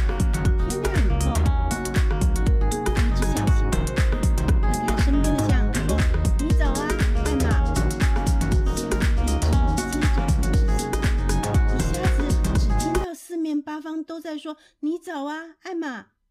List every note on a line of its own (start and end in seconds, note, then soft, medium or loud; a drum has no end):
0.00 2.42 C#3 medium
0.00 6.46 F#3 medium
0.00 2.42 A#3 medium
0.00 1.18 C#4 loud
0.00 0.20 D#4 medium
0.00 10.49 D#4 medium
0.00 0.34 F#4 medium
0.00 0.10 A#4 medium
0.00 0.26 D#5 medium
0.00 0.43 F5 medium
0.09 1.09 A#3 medium
0.09 cross-stick medium
0.09 djembe tone medium
0.09 high conga medium
0.20 kick medium
0.20 open hi-hat medium
0.20 high conga medium
0.20 low conga loud
0.33 0.54 F#1 loud
0.33 1.70 F#4 medium
0.33 closed hi-hat medium
0.33 mid tom medium
0.33 djembe slap medium
0.45 6.46 F#4 medium
0.45 0.60 F#4 loud
0.45 kick loud
0.45 closed hi-hat soft
0.45 low conga medium
0.59 0.68 D#1 loud
0.59 2.22 D#4 medium
0.70 1.42 A#4 loud
0.70 open hi-hat medium
0.70 high conga medium
0.84 2.12 A#4 medium
0.84 cross-stick loud
0.84 closed hi-hat medium
0.84 djembe slap medium
0.84 djembe tone medium
0.84 djembe bass medium
0.95 kick loud
0.95 clap loud
0.95 closed hi-hat soft
0.95 high conga loud
1.10 1.30 C#2 medium
1.10 2.10 A#3 medium
1.20 2.27 D#5 medium
1.20 open hi-hat medium
1.20 djembe tone medium
1.35 1.68 D#2 medium
1.35 closed hi-hat medium
1.35 djembe slap medium
1.45 3.19 C#4 loud
1.45 kick loud
1.45 closed hi-hat soft
1.45 low conga medium
1.71 1.95 F#4 loud
1.71 open hi-hat loud
1.71 djembe tone medium
1.71 high conga loud
1.85 closed hi-hat medium
1.85 djembe tone medium
1.96 2.35 F#4 medium
1.96 kick loud
1.96 clap loud
1.96 closed hi-hat soft
2.11 4.03 A#3 medium
2.11 cross-stick medium
2.11 mid tom medium
2.21 2.37 C#2 medium
2.21 kick medium
2.21 open hi-hat medium
2.21 low conga loud
2.36 2.56 G#1 medium
2.36 3.47 F#4 medium
2.36 closed hi-hat medium
2.36 high conga medium
2.46 6.46 C3 medium
2.46 6.46 G#3 medium
2.46 2.62 A#4 loud
2.46 kick loud
2.46 closed hi-hat soft
2.61 2.70 G#1 loud
2.61 3.97 G#4 medium
2.71 2.81 G#4 medium
2.71 open hi-hat medium
2.71 high conga medium
2.86 2.93 G#4 medium
2.86 3.93 D#5 medium
2.86 cross-stick loud
2.86 closed hi-hat medium
2.86 djembe bass loud
2.97 kick loud
2.97 clap medium
2.97 closed hi-hat soft
2.97 high conga medium
3.11 3.31 F#1 medium
3.11 4.12 D#4 medium
3.22 4.12 G#5 medium
3.22 cross-stick loud
3.22 open hi-hat medium
3.36 3.69 G#2 medium
3.36 closed hi-hat medium
3.36 djembe slap medium
3.47 4.94 F#4 loud
3.47 kick loud
3.47 closed hi-hat soft
3.47 djembe tone medium
3.72 3.84 D#1 loud
3.72 3.84 A#4 medium
3.72 3.97 C5 loud
3.72 open hi-hat medium
3.72 mid tom medium
3.72 djembe slap medium
3.72 djembe tone medium
3.72 djembe bass loud
3.72 low conga medium
3.87 3.99 C5 medium
3.87 closed hi-hat medium
3.98 4.37 C5 medium
3.98 kick loud
3.98 clap loud
3.98 closed hi-hat soft
4.12 5.13 D#4 medium
4.12 cross-stick medium
4.12 djembe tone medium
4.12 high conga medium
4.23 kick medium
4.23 open hi-hat medium
4.23 high conga medium
4.23 low conga loud
4.37 4.57 C2 loud
4.37 5.56 C5 medium
4.37 closed hi-hat medium
4.37 mid tom medium
4.37 djembe slap medium
4.48 kick loud
4.48 cross-stick medium
4.48 closed hi-hat soft
4.48 low conga medium
4.62 4.71 G#1 loud
4.62 5.99 G#4 medium
4.74 open hi-hat medium
4.74 high conga medium
4.88 5.95 D#5 medium
4.88 cross-stick loud
4.88 closed hi-hat medium
4.88 djembe slap medium
4.88 djembe tone loud
4.88 djembe bass medium
4.99 kick loud
4.99 clap loud
4.99 closed hi-hat soft
4.99 high conga loud
5.13 5.33 F#1 medium
5.13 6.14 D#4 medium
5.24 5.39 D#5 medium
5.24 6.14 G#5 medium
5.24 open hi-hat medium
5.24 djembe tone medium
5.38 5.71 G#2 medium
5.38 closed hi-hat medium
5.38 djembe slap medium
5.49 6.95 F#4 loud
5.49 5.64 F#5 loud
5.49 kick loud
5.49 closed hi-hat soft
5.49 low conga medium
5.74 5.90 G#1 medium
5.74 5.99 C5 loud
5.74 clap soft
5.74 open hi-hat medium
5.74 djembe tone medium
5.74 high conga medium
5.89 6.27 D#2 loud
5.89 6.56 D#5 medium
5.89 closed hi-hat medium
5.89 djembe tone medium
6.00 6.39 C5 medium
6.00 kick loud
6.00 clap loud
6.00 closed hi-hat soft
6.14 6.64 D#4 medium
6.14 cross-stick medium
6.14 mid tom medium
6.25 6.37 F#1 loud
6.25 kick medium
6.25 open hi-hat medium
6.25 low conga loud
6.39 7.57 C5 medium
6.39 closed hi-hat medium
6.39 high conga medium
6.50 10.49 C#3 medium
6.50 13.04 F#3 medium
6.50 10.49 A#3 medium
6.50 6.65 A#4 loud
6.50 8.50 F5 medium
6.50 kick loud
6.50 closed hi-hat soft
6.50 shaker medium
6.64 6.73 D#1 loud
6.64 8.27 D#4 medium
6.64 shaker soft
6.75 6.85 G#4 medium
6.75 open hi-hat medium
6.75 high conga medium
6.75 shaker medium
6.90 6.97 G#4 medium
6.90 8.17 A#4 medium
6.90 cross-stick medium
6.90 closed hi-hat medium
6.90 djembe bass medium
6.90 shaker soft
7.00 kick loud
7.00 clap loud
7.00 closed hi-hat soft
7.00 high conga medium
7.00 shaker soft
7.15 7.35 C#2 medium
7.15 8.16 A#3 medium
7.15 shaker soft
7.26 7.41 G#4 loud
7.26 8.33 D#5 medium
7.26 cross-stick medium
7.26 open hi-hat medium
7.26 shaker medium
7.40 7.73 D#2 medium
7.40 closed hi-hat medium
7.40 djembe slap medium
7.40 shaker soft
7.51 8.01 C#4 loud
7.51 kick loud
7.51 closed hi-hat soft
7.51 djembe tone medium
7.51 shaker medium
7.65 shaker soft
7.76 7.88 A#1 loud
7.76 8.41 F#4 loud
7.76 open hi-hat medium
7.76 mid tom medium
7.76 djembe slap medium
7.76 djembe tone medium
7.76 djembe bass medium
7.76 low conga medium
7.76 shaker loud
7.91 closed hi-hat medium
7.91 shaker soft
8.01 9.52 C#4 loud
8.01 kick loud
8.01 clap loud
8.01 closed hi-hat soft
8.01 shaker medium
8.16 9.16 A#3 medium
8.16 cross-stick medium
8.16 djembe tone medium
8.16 high conga medium
8.16 shaker soft
8.26 kick medium
8.26 open hi-hat medium
8.26 high conga medium
8.26 low conga loud
8.26 shaker medium
8.41 8.61 F#1 loud
8.41 9.78 F#4 medium
8.41 closed hi-hat medium
8.41 mid tom loud
8.41 djembe slap medium
8.41 shaker soft
8.52 13.04 F#4 medium
8.52 8.67 F#4 loud
8.52 kick loud
8.52 closed hi-hat soft
8.52 low conga medium
8.52 shaker medium
8.66 8.75 D#1 loud
8.66 10.29 D#4 medium
8.66 shaker soft
8.77 9.48 A#4 loud
8.77 open hi-hat medium
8.77 high conga medium
8.77 shaker medium
8.91 10.19 A#4 medium
8.91 cross-stick medium
8.91 closed hi-hat medium
8.91 djembe slap medium
8.91 djembe tone medium
8.91 djembe bass medium
8.91 shaker soft
9.02 kick loud
9.02 clap loud
9.02 closed hi-hat soft
9.02 high conga medium
9.02 shaker soft
9.17 9.37 C#2 medium
9.17 10.17 A#3 medium
9.17 shaker soft
9.27 10.35 D#5 medium
9.27 open hi-hat medium
9.27 djembe tone medium
9.27 shaker medium
9.42 9.75 D#2 medium
9.42 closed hi-hat medium
9.42 djembe slap medium
9.42 shaker soft
9.53 10.03 C#4 loud
9.53 kick loud
9.53 closed hi-hat soft
9.53 low conga medium
9.53 shaker medium
9.68 shaker soft
9.78 10.42 F#4 loud
9.78 open hi-hat medium
9.78 high conga medium
9.78 djembe tone medium
9.78 shaker loud
9.92 closed hi-hat medium
9.92 djembe tone medium
9.92 shaker soft
10.03 11.77 C#4 loud
10.03 kick loud
10.03 clap loud
10.03 closed hi-hat soft
10.03 shaker medium
10.17 12.10 A#3 medium
10.17 cross-stick medium
10.17 mid tom medium
10.17 shaker soft
10.28 10.44 C#2 medium
10.28 kick medium
10.28 open hi-hat medium
10.28 low conga loud
10.28 shaker medium
10.43 10.63 G#1 medium
10.43 11.54 F#4 medium
10.43 closed hi-hat medium
10.43 high conga medium
10.43 shaker soft
10.53 13.04 C3 medium
10.53 13.04 G#3 medium
10.53 13.04 D#4 medium
10.53 10.69 A#4 loud
10.53 kick loud
10.53 closed hi-hat soft
10.53 shaker soft
10.68 10.77 G#1 loud
10.68 12.04 G#4 medium
10.68 shaker soft
10.79 10.88 G#4 loud
10.79 open hi-hat medium
10.79 high conga medium
10.79 shaker loud
10.93 11.00 G#4 medium
10.93 12.00 D#5 medium
10.93 cross-stick medium
10.93 closed hi-hat medium
10.93 djembe bass loud
10.93 shaker soft
11.04 kick loud
11.04 clap loud
11.04 closed hi-hat soft
11.04 high conga medium
11.04 shaker soft
11.18 11.38 F#1 medium
11.18 12.19 D#4 medium
11.18 shaker soft
11.29 12.19 G#5 medium
11.29 cross-stick medium
11.29 open hi-hat medium
11.29 shaker medium
11.43 11.77 G#2 medium
11.43 closed hi-hat medium
11.43 djembe slap medium
11.43 shaker soft
11.54 12.05 F#4 loud
11.54 kick loud
11.54 closed hi-hat soft
11.54 djembe tone medium
11.54 shaker medium
11.68 shaker soft
11.79 11.91 D#1 loud
11.79 11.91 A#4 medium
11.79 12.44 C5 loud
11.79 open hi-hat medium
11.79 mid tom medium
11.79 djembe slap medium
11.79 djembe tone medium
11.79 low conga loud
11.79 djembe bass loud
11.79 shaker medium
11.93 12.05 C5 loud
11.93 closed hi-hat medium
11.93 shaker soft
12.05 13.04 F#4 loud
12.05 kick loud
12.05 clap loud
12.05 closed hi-hat soft
12.05 shaker soft
12.19 13.04 D#4 medium
12.19 cross-stick medium
12.19 high conga medium
12.19 djembe tone medium
12.19 shaker soft
12.30 kick medium
12.30 open hi-hat medium
12.30 high conga medium
12.30 low conga loud
12.30 shaker medium
12.44 12.64 C2 loud
12.44 13.04 C5 medium
12.44 closed hi-hat medium
12.44 mid tom medium
12.44 djembe slap medium
12.44 shaker soft
12.55 kick loud
12.55 cross-stick medium
12.55 closed hi-hat soft
12.55 low conga medium
12.55 shaker medium
12.70 12.79 G#1 loud
12.70 13.04 G#4 medium
12.70 shaker soft
12.80 open hi-hat medium
12.80 high conga medium
12.80 shaker loud
12.95 13.04 D#5 medium
12.95 cross-stick medium
12.95 closed hi-hat medium
12.95 djembe slap medium
12.95 djembe tone medium
12.95 djembe bass medium
12.95 shaker soft